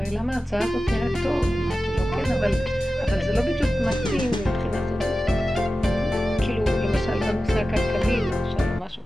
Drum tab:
CC |----------------|----------------|x---------------|----------------|
HH |x-x-x-x-x-x-x-x-|x-x-x-x-x-x-----|--x-x-x-x-x-x-x-|x-x-x-x-x-x-x-x-|
SD |----------------|------------oooo|----------------|----------------|
BD |------o---o---o-|--o---o-o-o-----|o-----o---o---o-|o-o---o-o-o---o-|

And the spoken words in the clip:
לי, למה ההצעה הזאת נראית טוב? אמרתי לו, כן, אבל, אבל זה לא בדיוק מתאים מבחינה זאת, אז- כאילו, למשל בנושא הכלכלי, למשל, או משהו